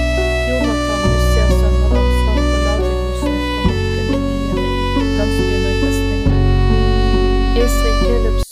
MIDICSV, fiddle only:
0, 0, Header, 1, 2, 480
1, 0, Start_track
1, 0, Key_signature, 2, "minor"
1, 0, Tempo, 869565
1, 575, Time_signature, 6, 3, 24, 8
1, 4653, End_track
2, 0, Start_track
2, 0, Title_t, "Fiddle"
2, 0, Program_c, 0, 110
2, 0, Note_on_c, 0, 76, 84
2, 353, Note_on_c, 0, 74, 86
2, 361, Note_off_c, 0, 76, 0
2, 830, Note_on_c, 0, 73, 77
2, 838, Note_off_c, 0, 74, 0
2, 1074, Note_on_c, 0, 71, 71
2, 1083, Note_off_c, 0, 73, 0
2, 1308, Note_on_c, 0, 74, 77
2, 1317, Note_off_c, 0, 71, 0
2, 1542, Note_off_c, 0, 74, 0
2, 1556, Note_on_c, 0, 73, 64
2, 1798, Note_on_c, 0, 71, 76
2, 1806, Note_off_c, 0, 73, 0
2, 2035, Note_on_c, 0, 69, 76
2, 2044, Note_off_c, 0, 71, 0
2, 2283, Note_on_c, 0, 73, 76
2, 2291, Note_off_c, 0, 69, 0
2, 2522, Note_on_c, 0, 71, 73
2, 2530, Note_off_c, 0, 73, 0
2, 2758, Note_on_c, 0, 69, 82
2, 2767, Note_off_c, 0, 71, 0
2, 3477, Note_on_c, 0, 66, 75
2, 3486, Note_off_c, 0, 69, 0
2, 4198, Note_on_c, 0, 74, 76
2, 4206, Note_off_c, 0, 66, 0
2, 4443, Note_on_c, 0, 73, 67
2, 4452, Note_off_c, 0, 74, 0
2, 4653, Note_off_c, 0, 73, 0
2, 4653, End_track
0, 0, End_of_file